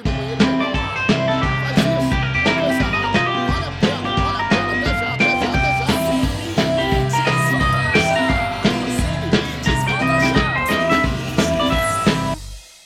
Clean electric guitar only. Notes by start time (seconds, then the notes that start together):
0.60 D5
0.75 A4
0.96 C5
1.28 A4
1.41 G4
2.12 G4
2.23 A#4
2.35 G4
2.48 A#4
2.58 C5
2.70 G4
2.81 A#4
2.93 D#5
3.04 A#4
3.15 D#5
3.26 G4
4.05 G4
4.39 A#4
4.51 D#5
4.86 F5
5.20 G5
5.43 A#5
5.54 G5
6.78 G4
7.13 A#4
7.25 D#5
7.60 D#5
7.94 G5
8.16 A#5
8.29 F5
9.66 A#5
9.87 G5
10.02 D#5
10.22 G5
10.35 D#5
10.56 C5
10.68 D#5
10.90 E5
11.60 D5
11.70 E5